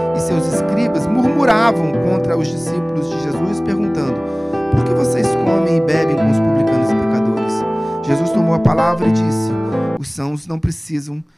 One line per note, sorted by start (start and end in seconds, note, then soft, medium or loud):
0.00 0.51 E2 medium
0.00 0.52 E3 medium
0.00 0.53 G3 soft
0.00 0.28 C4 soft
0.00 1.69 A4 loud
0.30 0.50 C4 soft
0.52 3.32 E2 medium
0.52 1.23 E3 soft
0.52 1.00 G3 soft
0.52 1.24 D4 soft
1.01 3.83 G3 soft
1.24 2.66 E3 medium
1.24 2.41 D4 soft
1.71 3.11 G4 soft
1.94 2.64 B2 medium
2.42 3.33 D4 soft
2.67 4.06 E3 medium
3.12 3.34 G4 soft
3.33 6.18 E2 medium
3.33 4.53 G4 medium
3.83 9.05 G3 soft
4.06 5.48 E3 medium
4.06 6.16 D4 soft
4.53 5.23 G4 soft
4.77 5.47 B2 medium
5.24 5.46 G4 medium
5.46 6.90 E3 medium
5.46 5.62 E4 medium
5.94 6.17 G4 medium
6.17 7.61 A2 medium
6.17 7.36 E4 medium
6.67 6.88 G4 medium
6.89 8.32 A3 medium
6.89 8.07 G4 medium
7.37 8.78 A4 loud
7.60 9.02 E2 medium
8.09 9.73 E4 soft
8.34 9.01 A3 medium
8.78 8.93 C5 loud
9.02 9.97 A2 medium
9.02 9.97 A4 medium
9.49 9.97 G3 soft
9.72 9.97 E3 medium
9.72 9.97 C4 soft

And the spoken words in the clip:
e seus escribas murmuravam contra os discípulos de Jesus, perguntando: Por que vocês comem e bebem com os publicanos e pecadores? Jesus tomou a palavra e disse: Os sãos não precisam